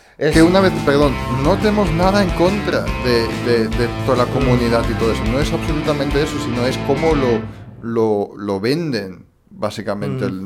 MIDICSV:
0, 0, Header, 1, 5, 480
1, 0, Start_track
1, 0, Key_signature, 0, "minor"
1, 0, Tempo, 423430
1, 375, Time_signature, 4, 2, 24, 8
1, 10802, End_track
2, 0, Start_track
2, 0, Title_t, "Tonewheel organ"
2, 0, Program_c, 0, 16
2, 369, Note_on_c, 0, 69, 68
2, 371, Note_on_c, 0, 64, 65
2, 379, Note_on_c, 0, 60, 66
2, 4176, Note_off_c, 0, 69, 0
2, 4177, Note_off_c, 0, 64, 0
2, 4182, Note_off_c, 0, 60, 0
2, 4212, Note_on_c, 0, 60, 63
2, 4213, Note_on_c, 0, 64, 67
2, 4216, Note_on_c, 0, 69, 67
2, 8022, Note_off_c, 0, 60, 0
2, 8023, Note_off_c, 0, 64, 0
2, 8025, Note_off_c, 0, 69, 0
2, 8054, Note_on_c, 0, 64, 69
2, 8056, Note_on_c, 0, 69, 69
2, 8064, Note_on_c, 0, 60, 65
2, 8427, Note_off_c, 0, 64, 0
2, 8428, Note_off_c, 0, 69, 0
2, 8431, Note_off_c, 0, 60, 0
2, 10802, End_track
3, 0, Start_track
3, 0, Title_t, "Overdriven electric guitar"
3, 0, Program_c, 1, 29
3, 366, Note_on_c, 1, 45, 107
3, 1140, Note_off_c, 1, 45, 0
3, 1159, Note_on_c, 1, 48, 100
3, 1626, Note_on_c, 1, 43, 105
3, 1627, Note_off_c, 1, 48, 0
3, 1804, Note_off_c, 1, 43, 0
3, 1806, Note_on_c, 1, 48, 96
3, 2101, Note_off_c, 1, 48, 0
3, 2107, Note_on_c, 1, 45, 103
3, 2582, Note_off_c, 1, 45, 0
3, 2590, Note_on_c, 1, 52, 100
3, 2767, Note_off_c, 1, 52, 0
3, 2771, Note_on_c, 1, 50, 91
3, 3063, Note_off_c, 1, 50, 0
3, 3067, Note_on_c, 1, 45, 78
3, 3216, Note_off_c, 1, 45, 0
3, 3249, Note_on_c, 1, 48, 112
3, 3728, Note_off_c, 1, 48, 0
3, 3732, Note_on_c, 1, 45, 98
3, 4023, Note_off_c, 1, 45, 0
3, 4036, Note_on_c, 1, 45, 75
3, 4182, Note_off_c, 1, 45, 0
3, 4217, Note_on_c, 1, 45, 101
3, 4990, Note_off_c, 1, 45, 0
3, 4995, Note_on_c, 1, 48, 104
3, 5470, Note_off_c, 1, 48, 0
3, 5475, Note_on_c, 1, 43, 97
3, 5653, Note_off_c, 1, 43, 0
3, 5659, Note_on_c, 1, 48, 101
3, 5944, Note_off_c, 1, 48, 0
3, 5949, Note_on_c, 1, 45, 103
3, 6426, Note_off_c, 1, 45, 0
3, 6430, Note_on_c, 1, 52, 100
3, 6605, Note_off_c, 1, 52, 0
3, 6609, Note_on_c, 1, 50, 95
3, 6903, Note_off_c, 1, 50, 0
3, 6916, Note_on_c, 1, 50, 109
3, 7391, Note_off_c, 1, 50, 0
3, 7403, Note_on_c, 1, 45, 95
3, 7874, Note_off_c, 1, 45, 0
3, 7879, Note_on_c, 1, 48, 96
3, 8056, Note_off_c, 1, 48, 0
3, 8060, Note_on_c, 1, 45, 83
3, 8069, Note_on_c, 1, 52, 95
3, 8077, Note_on_c, 1, 57, 113
3, 8302, Note_off_c, 1, 45, 0
3, 8306, Note_off_c, 1, 52, 0
3, 8310, Note_off_c, 1, 57, 0
3, 10802, End_track
4, 0, Start_track
4, 0, Title_t, "Picked electric bass"
4, 0, Program_c, 2, 34
4, 381, Note_on_c, 2, 33, 85
4, 1111, Note_off_c, 2, 33, 0
4, 1161, Note_on_c, 2, 36, 90
4, 1604, Note_off_c, 2, 36, 0
4, 1640, Note_on_c, 2, 31, 89
4, 1804, Note_off_c, 2, 31, 0
4, 1818, Note_on_c, 2, 36, 85
4, 2095, Note_off_c, 2, 36, 0
4, 2119, Note_on_c, 2, 33, 91
4, 2563, Note_off_c, 2, 33, 0
4, 2602, Note_on_c, 2, 40, 86
4, 2766, Note_off_c, 2, 40, 0
4, 2779, Note_on_c, 2, 38, 94
4, 3056, Note_off_c, 2, 38, 0
4, 3082, Note_on_c, 2, 33, 75
4, 3247, Note_off_c, 2, 33, 0
4, 3261, Note_on_c, 2, 36, 91
4, 3706, Note_off_c, 2, 36, 0
4, 3739, Note_on_c, 2, 33, 90
4, 4018, Note_off_c, 2, 33, 0
4, 4040, Note_on_c, 2, 33, 72
4, 4207, Note_off_c, 2, 33, 0
4, 4224, Note_on_c, 2, 33, 96
4, 4958, Note_off_c, 2, 33, 0
4, 5006, Note_on_c, 2, 36, 91
4, 5451, Note_off_c, 2, 36, 0
4, 5482, Note_on_c, 2, 31, 86
4, 5650, Note_off_c, 2, 31, 0
4, 5668, Note_on_c, 2, 36, 91
4, 5945, Note_off_c, 2, 36, 0
4, 5965, Note_on_c, 2, 33, 91
4, 6411, Note_off_c, 2, 33, 0
4, 6445, Note_on_c, 2, 40, 92
4, 6612, Note_off_c, 2, 40, 0
4, 6626, Note_on_c, 2, 38, 96
4, 6904, Note_off_c, 2, 38, 0
4, 6927, Note_on_c, 2, 38, 88
4, 7372, Note_off_c, 2, 38, 0
4, 7403, Note_on_c, 2, 33, 86
4, 7850, Note_off_c, 2, 33, 0
4, 7879, Note_on_c, 2, 36, 91
4, 8049, Note_off_c, 2, 36, 0
4, 8061, Note_on_c, 2, 33, 85
4, 8341, Note_off_c, 2, 33, 0
4, 10802, End_track
5, 0, Start_track
5, 0, Title_t, "Drums"
5, 378, Note_on_c, 9, 36, 104
5, 380, Note_on_c, 9, 46, 74
5, 492, Note_off_c, 9, 36, 0
5, 493, Note_off_c, 9, 46, 0
5, 680, Note_on_c, 9, 46, 56
5, 794, Note_off_c, 9, 46, 0
5, 853, Note_on_c, 9, 46, 78
5, 873, Note_on_c, 9, 38, 105
5, 966, Note_off_c, 9, 46, 0
5, 987, Note_off_c, 9, 38, 0
5, 1159, Note_on_c, 9, 36, 98
5, 1166, Note_on_c, 9, 46, 56
5, 1187, Note_on_c, 9, 38, 29
5, 1273, Note_off_c, 9, 36, 0
5, 1279, Note_off_c, 9, 46, 0
5, 1300, Note_off_c, 9, 38, 0
5, 1341, Note_on_c, 9, 46, 72
5, 1454, Note_off_c, 9, 46, 0
5, 1639, Note_on_c, 9, 36, 100
5, 1643, Note_on_c, 9, 46, 56
5, 1752, Note_off_c, 9, 36, 0
5, 1756, Note_off_c, 9, 46, 0
5, 1816, Note_on_c, 9, 46, 71
5, 1837, Note_on_c, 9, 38, 103
5, 1929, Note_off_c, 9, 46, 0
5, 1950, Note_off_c, 9, 38, 0
5, 2117, Note_on_c, 9, 46, 57
5, 2118, Note_on_c, 9, 36, 95
5, 2231, Note_off_c, 9, 36, 0
5, 2231, Note_off_c, 9, 46, 0
5, 2299, Note_on_c, 9, 36, 101
5, 2304, Note_on_c, 9, 46, 77
5, 2412, Note_off_c, 9, 36, 0
5, 2418, Note_off_c, 9, 46, 0
5, 2599, Note_on_c, 9, 36, 103
5, 2601, Note_on_c, 9, 46, 53
5, 2712, Note_off_c, 9, 36, 0
5, 2715, Note_off_c, 9, 46, 0
5, 2784, Note_on_c, 9, 46, 75
5, 2805, Note_on_c, 9, 38, 114
5, 2897, Note_off_c, 9, 46, 0
5, 2918, Note_off_c, 9, 38, 0
5, 3082, Note_on_c, 9, 46, 52
5, 3195, Note_off_c, 9, 46, 0
5, 3261, Note_on_c, 9, 36, 92
5, 3267, Note_on_c, 9, 46, 64
5, 3374, Note_off_c, 9, 36, 0
5, 3381, Note_off_c, 9, 46, 0
5, 3570, Note_on_c, 9, 46, 49
5, 3683, Note_off_c, 9, 46, 0
5, 3751, Note_on_c, 9, 46, 71
5, 3771, Note_on_c, 9, 38, 112
5, 3864, Note_off_c, 9, 46, 0
5, 3885, Note_off_c, 9, 38, 0
5, 4046, Note_on_c, 9, 46, 51
5, 4159, Note_off_c, 9, 46, 0
5, 4223, Note_on_c, 9, 36, 105
5, 4232, Note_on_c, 9, 46, 69
5, 4337, Note_off_c, 9, 36, 0
5, 4345, Note_off_c, 9, 46, 0
5, 4525, Note_on_c, 9, 46, 54
5, 4638, Note_off_c, 9, 46, 0
5, 4700, Note_on_c, 9, 46, 76
5, 4721, Note_on_c, 9, 38, 110
5, 4814, Note_off_c, 9, 46, 0
5, 4834, Note_off_c, 9, 38, 0
5, 5003, Note_on_c, 9, 36, 100
5, 5006, Note_on_c, 9, 46, 55
5, 5027, Note_on_c, 9, 38, 29
5, 5117, Note_off_c, 9, 36, 0
5, 5120, Note_off_c, 9, 46, 0
5, 5140, Note_off_c, 9, 38, 0
5, 5181, Note_on_c, 9, 46, 75
5, 5294, Note_off_c, 9, 46, 0
5, 5480, Note_on_c, 9, 46, 59
5, 5482, Note_on_c, 9, 36, 97
5, 5594, Note_off_c, 9, 46, 0
5, 5595, Note_off_c, 9, 36, 0
5, 5664, Note_on_c, 9, 46, 75
5, 5684, Note_on_c, 9, 38, 108
5, 5777, Note_off_c, 9, 46, 0
5, 5797, Note_off_c, 9, 38, 0
5, 5965, Note_on_c, 9, 36, 96
5, 5967, Note_on_c, 9, 46, 55
5, 6078, Note_off_c, 9, 36, 0
5, 6081, Note_off_c, 9, 46, 0
5, 6139, Note_on_c, 9, 46, 75
5, 6144, Note_on_c, 9, 36, 103
5, 6252, Note_off_c, 9, 46, 0
5, 6257, Note_off_c, 9, 36, 0
5, 6442, Note_on_c, 9, 46, 55
5, 6444, Note_on_c, 9, 36, 99
5, 6555, Note_off_c, 9, 46, 0
5, 6557, Note_off_c, 9, 36, 0
5, 6623, Note_on_c, 9, 46, 78
5, 6643, Note_on_c, 9, 38, 105
5, 6736, Note_off_c, 9, 46, 0
5, 6757, Note_off_c, 9, 38, 0
5, 6922, Note_on_c, 9, 46, 55
5, 6924, Note_on_c, 9, 36, 101
5, 7035, Note_off_c, 9, 46, 0
5, 7038, Note_off_c, 9, 36, 0
5, 7126, Note_on_c, 9, 38, 58
5, 7239, Note_off_c, 9, 38, 0
5, 7420, Note_on_c, 9, 38, 65
5, 7510, Note_off_c, 9, 38, 0
5, 7510, Note_on_c, 9, 38, 66
5, 7596, Note_off_c, 9, 38, 0
5, 7596, Note_on_c, 9, 38, 81
5, 7709, Note_off_c, 9, 38, 0
5, 7887, Note_on_c, 9, 38, 89
5, 7988, Note_off_c, 9, 38, 0
5, 7988, Note_on_c, 9, 38, 76
5, 8058, Note_on_c, 9, 36, 91
5, 8101, Note_off_c, 9, 38, 0
5, 8171, Note_off_c, 9, 36, 0
5, 10802, End_track
0, 0, End_of_file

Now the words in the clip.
es- Que una vez, perdón, no tenemos nada en contra de, de- de toda Mm. la comunidad y todo eso. No es absolutamente eso, sino es cómo lo, lo, lo venden, básicamente, Mm.